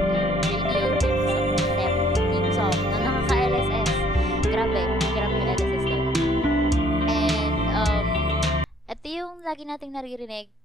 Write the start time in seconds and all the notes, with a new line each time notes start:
Already playing: G1 F3 C4 G4 D5 F5 C6 D6
0.15 C4
0.28 G1
0.43 G4 D5, snare, closed hi-hat
0.65 E5
0.71 C4 D5
0.85 C5
0.93 D5
1.00 G1 D4 C5, kick, closed hi-hat
1.29 G4
1.58 C4, snare, closed hi-hat
1.86 F1 D4
2.15 G1 F3 A4, kick, closed hi-hat
2.44 C4
2.57 G1
2.72 G4, snare, closed hi-hat
3.00 D2 C4
3.29 D4 G4, kick, closed hi-hat
3.58 G1 G4
3.86 C4, snare, closed hi-hat
4.15 B1 D4, kick
4.43 C2 G3 A4 E5 B5, kick, closed hi-hat
4.72 B3
4.86 C2
5.01 G4, snare, closed hi-hat
5.29 B3
5.58 C2 E4 G4, kick, closed hi-hat
5.87 G4
6.15 B3 E4, snare, closed hi-hat
6.43 C2 D4 E4
6.72 D2 F3 D6, kick, closed hi-hat
7.01 C4
7.15 D2
7.29 A4, snare, closed hi-hat
7.57 A1 C4
7.86 E4, kick, closed hi-hat
8.15 D2 G4
8.30 A4
8.43 C4, snare, closed hi-hat